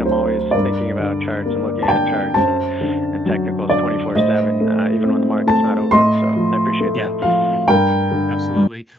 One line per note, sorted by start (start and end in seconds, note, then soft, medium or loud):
0.00 0.50 D2 soft
0.00 0.36 F#3 soft
0.00 0.36 C4 soft
0.00 0.55 D4 soft
0.00 0.54 A#4 medium
0.06 0.50 C5 medium
0.51 2.33 G2 soft
0.51 2.33 A#4 soft
0.51 1.87 D5 medium
1.00 1.91 D3 soft
1.46 2.34 A#3 soft
1.83 1.90 A5 medium
1.88 2.36 G5 medium
1.92 2.36 D3 soft
2.34 4.12 F#2 soft
2.34 4.12 C5 medium
2.34 3.74 A5 medium
2.81 3.69 D3 soft
3.26 4.13 F#3 soft
3.69 4.14 D3 soft
3.69 4.16 D5 medium
4.15 5.88 A2 soft
4.15 5.89 C5 soft
4.15 5.53 D#5 medium
4.61 5.46 A3 soft
5.04 5.90 C4 soft
5.47 5.91 A3 soft
5.47 5.89 A5 medium
5.91 7.63 A2 medium
5.91 7.64 D#5 medium
5.91 7.27 C6 medium
6.36 7.23 F3 soft
6.81 7.65 A3 medium
7.22 7.67 F3 soft
7.22 7.68 F5 medium
7.68 8.68 G2 medium
7.68 8.68 A#4 medium
7.68 8.68 G5 medium
8.11 8.68 D3 soft
8.55 8.68 G3 soft